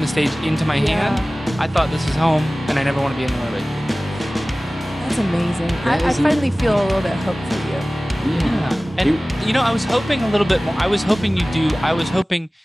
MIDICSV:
0, 0, Header, 1, 4, 480
1, 0, Start_track
1, 0, Key_signature, 2, "minor"
1, 0, Tempo, 602410
1, 1650, Time_signature, 4, 2, 24, 8
1, 9740, End_track
2, 0, Start_track
2, 0, Title_t, "Distorted electric guitar"
2, 0, Program_c, 0, 30
2, 0, Note_on_c, 0, 35, 93
2, 0, Note_on_c, 0, 42, 104
2, 0, Note_on_c, 0, 47, 107
2, 197, Note_off_c, 0, 35, 0
2, 201, Note_off_c, 0, 42, 0
2, 201, Note_on_c, 0, 38, 94
2, 204, Note_off_c, 0, 47, 0
2, 210, Note_on_c, 0, 45, 106
2, 211, Note_on_c, 0, 50, 108
2, 678, Note_off_c, 0, 38, 0
2, 682, Note_off_c, 0, 45, 0
2, 683, Note_off_c, 0, 50, 0
2, 699, Note_on_c, 0, 35, 86
2, 707, Note_on_c, 0, 42, 105
2, 708, Note_on_c, 0, 47, 96
2, 927, Note_off_c, 0, 35, 0
2, 931, Note_off_c, 0, 42, 0
2, 931, Note_off_c, 0, 47, 0
2, 938, Note_on_c, 0, 38, 100
2, 941, Note_on_c, 0, 45, 87
2, 943, Note_on_c, 0, 50, 109
2, 1166, Note_off_c, 0, 38, 0
2, 1168, Note_off_c, 0, 45, 0
2, 1169, Note_off_c, 0, 50, 0
2, 1175, Note_on_c, 0, 35, 62
2, 1178, Note_on_c, 0, 42, 74
2, 1364, Note_off_c, 0, 35, 0
2, 1366, Note_off_c, 0, 42, 0
2, 1424, Note_on_c, 0, 40, 78
2, 1428, Note_on_c, 0, 52, 103
2, 1430, Note_on_c, 0, 47, 81
2, 1650, Note_off_c, 0, 40, 0
2, 1652, Note_off_c, 0, 52, 0
2, 1653, Note_off_c, 0, 47, 0
2, 1660, Note_on_c, 0, 35, 88
2, 1667, Note_on_c, 0, 42, 109
2, 1670, Note_on_c, 0, 47, 110
2, 2129, Note_off_c, 0, 35, 0
2, 2132, Note_off_c, 0, 42, 0
2, 2134, Note_off_c, 0, 47, 0
2, 2140, Note_on_c, 0, 38, 94
2, 2144, Note_on_c, 0, 45, 92
2, 2144, Note_on_c, 0, 50, 98
2, 2606, Note_off_c, 0, 38, 0
2, 2611, Note_off_c, 0, 45, 0
2, 2611, Note_off_c, 0, 50, 0
2, 2616, Note_on_c, 0, 38, 104
2, 2620, Note_on_c, 0, 50, 102
2, 2621, Note_on_c, 0, 45, 88
2, 3087, Note_off_c, 0, 38, 0
2, 3089, Note_off_c, 0, 50, 0
2, 3090, Note_off_c, 0, 45, 0
2, 3102, Note_on_c, 0, 43, 87
2, 3103, Note_on_c, 0, 50, 95
2, 3107, Note_on_c, 0, 55, 89
2, 3328, Note_off_c, 0, 50, 0
2, 3330, Note_off_c, 0, 43, 0
2, 3333, Note_off_c, 0, 55, 0
2, 3333, Note_on_c, 0, 38, 92
2, 3333, Note_on_c, 0, 45, 100
2, 3338, Note_on_c, 0, 50, 80
2, 3566, Note_off_c, 0, 38, 0
2, 3566, Note_off_c, 0, 45, 0
2, 3568, Note_off_c, 0, 50, 0
2, 3575, Note_on_c, 0, 35, 83
2, 3576, Note_on_c, 0, 42, 108
2, 3580, Note_on_c, 0, 47, 115
2, 4046, Note_off_c, 0, 35, 0
2, 4046, Note_on_c, 0, 38, 95
2, 4053, Note_off_c, 0, 42, 0
2, 4053, Note_on_c, 0, 45, 96
2, 4054, Note_off_c, 0, 47, 0
2, 4054, Note_on_c, 0, 50, 114
2, 4523, Note_off_c, 0, 38, 0
2, 4526, Note_off_c, 0, 45, 0
2, 4526, Note_on_c, 0, 35, 91
2, 4527, Note_off_c, 0, 50, 0
2, 4531, Note_on_c, 0, 47, 103
2, 4533, Note_on_c, 0, 42, 89
2, 4762, Note_off_c, 0, 35, 0
2, 4765, Note_off_c, 0, 47, 0
2, 4766, Note_off_c, 0, 42, 0
2, 4774, Note_on_c, 0, 45, 104
2, 4775, Note_on_c, 0, 38, 105
2, 4780, Note_on_c, 0, 50, 108
2, 5006, Note_off_c, 0, 45, 0
2, 5007, Note_off_c, 0, 38, 0
2, 5009, Note_off_c, 0, 50, 0
2, 5013, Note_on_c, 0, 42, 74
2, 5015, Note_on_c, 0, 35, 58
2, 5205, Note_off_c, 0, 42, 0
2, 5206, Note_off_c, 0, 35, 0
2, 5253, Note_on_c, 0, 40, 94
2, 5256, Note_on_c, 0, 47, 92
2, 5257, Note_on_c, 0, 52, 95
2, 5479, Note_off_c, 0, 40, 0
2, 5482, Note_on_c, 0, 35, 97
2, 5483, Note_off_c, 0, 47, 0
2, 5488, Note_off_c, 0, 52, 0
2, 5490, Note_on_c, 0, 42, 106
2, 5493, Note_on_c, 0, 47, 114
2, 5960, Note_off_c, 0, 35, 0
2, 5964, Note_off_c, 0, 42, 0
2, 5965, Note_off_c, 0, 47, 0
2, 5970, Note_on_c, 0, 38, 93
2, 5978, Note_on_c, 0, 45, 98
2, 5978, Note_on_c, 0, 50, 105
2, 6444, Note_off_c, 0, 38, 0
2, 6448, Note_off_c, 0, 45, 0
2, 6448, Note_off_c, 0, 50, 0
2, 6455, Note_on_c, 0, 35, 93
2, 6461, Note_on_c, 0, 42, 105
2, 6461, Note_on_c, 0, 47, 97
2, 6686, Note_off_c, 0, 35, 0
2, 6689, Note_off_c, 0, 42, 0
2, 6689, Note_off_c, 0, 47, 0
2, 6695, Note_on_c, 0, 38, 103
2, 6696, Note_on_c, 0, 45, 102
2, 6704, Note_on_c, 0, 50, 110
2, 6926, Note_off_c, 0, 38, 0
2, 6927, Note_off_c, 0, 45, 0
2, 6931, Note_off_c, 0, 50, 0
2, 6941, Note_on_c, 0, 35, 55
2, 6941, Note_on_c, 0, 42, 70
2, 7128, Note_off_c, 0, 35, 0
2, 7128, Note_off_c, 0, 42, 0
2, 7177, Note_on_c, 0, 40, 96
2, 7180, Note_on_c, 0, 47, 101
2, 7186, Note_on_c, 0, 52, 106
2, 7407, Note_off_c, 0, 40, 0
2, 7408, Note_off_c, 0, 47, 0
2, 7411, Note_off_c, 0, 52, 0
2, 7427, Note_on_c, 0, 35, 97
2, 7430, Note_on_c, 0, 42, 100
2, 7431, Note_on_c, 0, 47, 101
2, 7888, Note_off_c, 0, 35, 0
2, 7892, Note_off_c, 0, 42, 0
2, 7892, Note_off_c, 0, 47, 0
2, 7892, Note_on_c, 0, 38, 88
2, 7895, Note_on_c, 0, 45, 113
2, 7895, Note_on_c, 0, 50, 115
2, 8363, Note_off_c, 0, 38, 0
2, 8365, Note_off_c, 0, 45, 0
2, 8365, Note_off_c, 0, 50, 0
2, 8370, Note_on_c, 0, 35, 94
2, 8376, Note_on_c, 0, 42, 97
2, 8380, Note_on_c, 0, 47, 105
2, 8602, Note_off_c, 0, 35, 0
2, 8605, Note_off_c, 0, 42, 0
2, 8605, Note_on_c, 0, 38, 91
2, 8607, Note_off_c, 0, 47, 0
2, 8608, Note_on_c, 0, 45, 93
2, 8612, Note_on_c, 0, 50, 104
2, 8840, Note_off_c, 0, 38, 0
2, 8841, Note_off_c, 0, 45, 0
2, 8843, Note_off_c, 0, 50, 0
2, 8845, Note_on_c, 0, 35, 59
2, 8847, Note_on_c, 0, 42, 67
2, 9039, Note_off_c, 0, 35, 0
2, 9040, Note_off_c, 0, 42, 0
2, 9083, Note_on_c, 0, 40, 93
2, 9088, Note_on_c, 0, 52, 107
2, 9089, Note_on_c, 0, 47, 89
2, 9315, Note_off_c, 0, 40, 0
2, 9316, Note_off_c, 0, 47, 0
2, 9318, Note_on_c, 0, 35, 107
2, 9321, Note_off_c, 0, 52, 0
2, 9324, Note_on_c, 0, 42, 95
2, 9325, Note_on_c, 0, 47, 108
2, 9740, Note_off_c, 0, 35, 0
2, 9740, Note_off_c, 0, 42, 0
2, 9740, Note_off_c, 0, 47, 0
2, 9740, End_track
3, 0, Start_track
3, 0, Title_t, "Picked electric bass"
3, 0, Program_c, 1, 34
3, 0, Note_on_c, 1, 23, 98
3, 173, Note_off_c, 1, 23, 0
3, 206, Note_on_c, 1, 26, 96
3, 656, Note_off_c, 1, 26, 0
3, 689, Note_on_c, 1, 23, 83
3, 912, Note_off_c, 1, 23, 0
3, 932, Note_on_c, 1, 26, 85
3, 1154, Note_off_c, 1, 26, 0
3, 1175, Note_on_c, 1, 23, 83
3, 1396, Note_off_c, 1, 23, 0
3, 1411, Note_on_c, 1, 28, 96
3, 1634, Note_off_c, 1, 28, 0
3, 1652, Note_on_c, 1, 23, 84
3, 2100, Note_off_c, 1, 23, 0
3, 2131, Note_on_c, 1, 26, 88
3, 2580, Note_off_c, 1, 26, 0
3, 2614, Note_on_c, 1, 26, 83
3, 3062, Note_off_c, 1, 26, 0
3, 3100, Note_on_c, 1, 31, 95
3, 3320, Note_off_c, 1, 31, 0
3, 3343, Note_on_c, 1, 26, 90
3, 3562, Note_off_c, 1, 26, 0
3, 3579, Note_on_c, 1, 23, 89
3, 4024, Note_off_c, 1, 23, 0
3, 4057, Note_on_c, 1, 26, 87
3, 4504, Note_off_c, 1, 26, 0
3, 4533, Note_on_c, 1, 23, 93
3, 4756, Note_off_c, 1, 23, 0
3, 4779, Note_on_c, 1, 26, 92
3, 5000, Note_off_c, 1, 26, 0
3, 5023, Note_on_c, 1, 23, 83
3, 5241, Note_off_c, 1, 23, 0
3, 5254, Note_on_c, 1, 28, 85
3, 5477, Note_off_c, 1, 28, 0
3, 5501, Note_on_c, 1, 23, 91
3, 5945, Note_off_c, 1, 23, 0
3, 5984, Note_on_c, 1, 26, 95
3, 6426, Note_off_c, 1, 26, 0
3, 6461, Note_on_c, 1, 23, 87
3, 6680, Note_off_c, 1, 23, 0
3, 6696, Note_on_c, 1, 26, 89
3, 6917, Note_off_c, 1, 26, 0
3, 6929, Note_on_c, 1, 23, 88
3, 7153, Note_off_c, 1, 23, 0
3, 7172, Note_on_c, 1, 28, 90
3, 7394, Note_off_c, 1, 28, 0
3, 7410, Note_on_c, 1, 23, 96
3, 7858, Note_off_c, 1, 23, 0
3, 7893, Note_on_c, 1, 26, 94
3, 8339, Note_off_c, 1, 26, 0
3, 8364, Note_on_c, 1, 23, 92
3, 8589, Note_off_c, 1, 23, 0
3, 8603, Note_on_c, 1, 26, 89
3, 8829, Note_off_c, 1, 26, 0
3, 8840, Note_on_c, 1, 23, 84
3, 9067, Note_off_c, 1, 23, 0
3, 9087, Note_on_c, 1, 28, 83
3, 9310, Note_off_c, 1, 28, 0
3, 9315, Note_on_c, 1, 23, 87
3, 9740, Note_off_c, 1, 23, 0
3, 9740, End_track
4, 0, Start_track
4, 0, Title_t, "Drums"
4, 202, Note_on_c, 9, 46, 65
4, 207, Note_on_c, 9, 38, 97
4, 282, Note_off_c, 9, 46, 0
4, 286, Note_off_c, 9, 38, 0
4, 449, Note_on_c, 9, 46, 53
4, 529, Note_off_c, 9, 46, 0
4, 687, Note_on_c, 9, 46, 76
4, 690, Note_on_c, 9, 36, 107
4, 766, Note_off_c, 9, 46, 0
4, 770, Note_off_c, 9, 36, 0
4, 932, Note_on_c, 9, 36, 99
4, 934, Note_on_c, 9, 46, 50
4, 1012, Note_off_c, 9, 36, 0
4, 1013, Note_off_c, 9, 46, 0
4, 1167, Note_on_c, 9, 46, 72
4, 1172, Note_on_c, 9, 38, 112
4, 1246, Note_off_c, 9, 46, 0
4, 1251, Note_off_c, 9, 38, 0
4, 1412, Note_on_c, 9, 36, 110
4, 1413, Note_on_c, 9, 46, 62
4, 1492, Note_off_c, 9, 36, 0
4, 1493, Note_off_c, 9, 46, 0
4, 1653, Note_on_c, 9, 46, 69
4, 1654, Note_on_c, 9, 36, 100
4, 1733, Note_off_c, 9, 46, 0
4, 1734, Note_off_c, 9, 36, 0
4, 1899, Note_on_c, 9, 46, 61
4, 1978, Note_off_c, 9, 46, 0
4, 2136, Note_on_c, 9, 46, 71
4, 2141, Note_on_c, 9, 38, 109
4, 2216, Note_off_c, 9, 46, 0
4, 2220, Note_off_c, 9, 38, 0
4, 2381, Note_on_c, 9, 46, 54
4, 2460, Note_off_c, 9, 46, 0
4, 2617, Note_on_c, 9, 36, 106
4, 2619, Note_on_c, 9, 46, 89
4, 2696, Note_off_c, 9, 36, 0
4, 2699, Note_off_c, 9, 46, 0
4, 2865, Note_on_c, 9, 46, 55
4, 2944, Note_off_c, 9, 46, 0
4, 3097, Note_on_c, 9, 46, 88
4, 3102, Note_on_c, 9, 38, 113
4, 3177, Note_off_c, 9, 46, 0
4, 3182, Note_off_c, 9, 38, 0
4, 3348, Note_on_c, 9, 38, 65
4, 3428, Note_off_c, 9, 38, 0
4, 3470, Note_on_c, 9, 38, 81
4, 3549, Note_off_c, 9, 38, 0
4, 3579, Note_on_c, 9, 36, 99
4, 3590, Note_on_c, 9, 46, 75
4, 3659, Note_off_c, 9, 36, 0
4, 3670, Note_off_c, 9, 46, 0
4, 3832, Note_on_c, 9, 46, 60
4, 3911, Note_off_c, 9, 46, 0
4, 4062, Note_on_c, 9, 46, 64
4, 4067, Note_on_c, 9, 38, 97
4, 4142, Note_off_c, 9, 46, 0
4, 4147, Note_off_c, 9, 38, 0
4, 4301, Note_on_c, 9, 46, 49
4, 4380, Note_off_c, 9, 46, 0
4, 4535, Note_on_c, 9, 36, 109
4, 4536, Note_on_c, 9, 46, 71
4, 4615, Note_off_c, 9, 36, 0
4, 4615, Note_off_c, 9, 46, 0
4, 4777, Note_on_c, 9, 36, 103
4, 4784, Note_on_c, 9, 46, 52
4, 4857, Note_off_c, 9, 36, 0
4, 4863, Note_off_c, 9, 46, 0
4, 5020, Note_on_c, 9, 46, 77
4, 5025, Note_on_c, 9, 38, 113
4, 5100, Note_off_c, 9, 46, 0
4, 5105, Note_off_c, 9, 38, 0
4, 5256, Note_on_c, 9, 36, 109
4, 5260, Note_on_c, 9, 46, 58
4, 5335, Note_off_c, 9, 36, 0
4, 5339, Note_off_c, 9, 46, 0
4, 5387, Note_on_c, 9, 38, 29
4, 5467, Note_off_c, 9, 38, 0
4, 5498, Note_on_c, 9, 36, 100
4, 5506, Note_on_c, 9, 46, 80
4, 5577, Note_off_c, 9, 36, 0
4, 5585, Note_off_c, 9, 46, 0
4, 5746, Note_on_c, 9, 46, 56
4, 5826, Note_off_c, 9, 46, 0
4, 5979, Note_on_c, 9, 46, 62
4, 5984, Note_on_c, 9, 38, 96
4, 6059, Note_off_c, 9, 46, 0
4, 6063, Note_off_c, 9, 38, 0
4, 6225, Note_on_c, 9, 46, 49
4, 6304, Note_off_c, 9, 46, 0
4, 6456, Note_on_c, 9, 36, 118
4, 6461, Note_on_c, 9, 46, 79
4, 6535, Note_off_c, 9, 36, 0
4, 6540, Note_off_c, 9, 46, 0
4, 6696, Note_on_c, 9, 36, 102
4, 6704, Note_on_c, 9, 46, 58
4, 6776, Note_off_c, 9, 36, 0
4, 6784, Note_off_c, 9, 46, 0
4, 6938, Note_on_c, 9, 46, 79
4, 6942, Note_on_c, 9, 38, 116
4, 7017, Note_off_c, 9, 46, 0
4, 7022, Note_off_c, 9, 38, 0
4, 7172, Note_on_c, 9, 36, 100
4, 7173, Note_on_c, 9, 46, 58
4, 7252, Note_off_c, 9, 36, 0
4, 7253, Note_off_c, 9, 46, 0
4, 7410, Note_on_c, 9, 36, 107
4, 7411, Note_on_c, 9, 46, 82
4, 7490, Note_off_c, 9, 36, 0
4, 7490, Note_off_c, 9, 46, 0
4, 7650, Note_on_c, 9, 46, 66
4, 7729, Note_off_c, 9, 46, 0
4, 7881, Note_on_c, 9, 46, 76
4, 7886, Note_on_c, 9, 38, 104
4, 7961, Note_off_c, 9, 46, 0
4, 7966, Note_off_c, 9, 38, 0
4, 8121, Note_on_c, 9, 46, 53
4, 8201, Note_off_c, 9, 46, 0
4, 8362, Note_on_c, 9, 46, 82
4, 8364, Note_on_c, 9, 36, 118
4, 8441, Note_off_c, 9, 46, 0
4, 8444, Note_off_c, 9, 36, 0
4, 8603, Note_on_c, 9, 36, 102
4, 8603, Note_on_c, 9, 46, 51
4, 8682, Note_off_c, 9, 46, 0
4, 8683, Note_off_c, 9, 36, 0
4, 8837, Note_on_c, 9, 46, 76
4, 8842, Note_on_c, 9, 38, 116
4, 8917, Note_off_c, 9, 46, 0
4, 8922, Note_off_c, 9, 38, 0
4, 9081, Note_on_c, 9, 46, 53
4, 9082, Note_on_c, 9, 36, 118
4, 9160, Note_off_c, 9, 46, 0
4, 9162, Note_off_c, 9, 36, 0
4, 9321, Note_on_c, 9, 36, 103
4, 9321, Note_on_c, 9, 46, 76
4, 9400, Note_off_c, 9, 36, 0
4, 9400, Note_off_c, 9, 46, 0
4, 9555, Note_on_c, 9, 46, 56
4, 9634, Note_off_c, 9, 46, 0
4, 9740, End_track
0, 0, End_of_file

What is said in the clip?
the stage into my Yeah. hand, I thought this is home and I never want to be anywhere but here. that's amazing. That I, I finally amazing. feel a little bit hope for you. Yeah. Yeah. And You- you know, I was hoping a little bit more. I was hoping you do. I was hoping